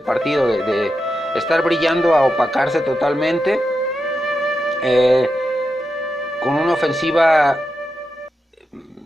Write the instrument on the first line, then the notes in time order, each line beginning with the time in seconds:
horsehead fiddle
0.05 C5
0.21 E5
0.36 D5
0.48 C5
0.60 E5
0.71 D5
0.83 C5
0.98 E5
1.48 D5
2.59 C5
3.12 C5
3.85 D5
4.94 C5
5.80 D5